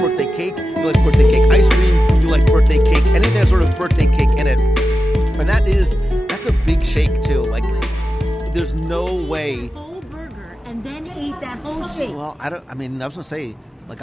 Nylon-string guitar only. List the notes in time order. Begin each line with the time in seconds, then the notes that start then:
0.00 F#4
0.18 G#4
0.57 E4
0.76 E4
0.95 A4
1.24 A#4
1.33 A4
1.51 G4
1.71 A4
2.09 E4
2.28 E4
2.47 A4
2.76 A#4
2.85 A4
3.05 G4
3.24 A#4
3.62 F4
3.81 F4
4.00 A4
4.29 A#4
4.38 A4
4.58 G4
4.77 A4
5.14 E4
5.34 E4
5.53 G#4
5.82 A#4
5.91 G#4
6.10 F#4
6.29 G#4
6.68 E4
6.87 E4
7.06 A4
7.35 A#4
7.44 A4
7.63 G4
7.83 A4
8.21 E4
8.40 E4
8.59 A4
8.88 A#4
8.97 A4
9.16 G4
9.35 A#4
9.74 F4
9.93 F4
10.12 A4
10.40 A#4
10.50 A4
10.69 G4
11.26 E4
11.46 E4
11.65 G#4
11.94 A#4
12.03 G#4
12.22 F#4
12.80 E4
12.99 E4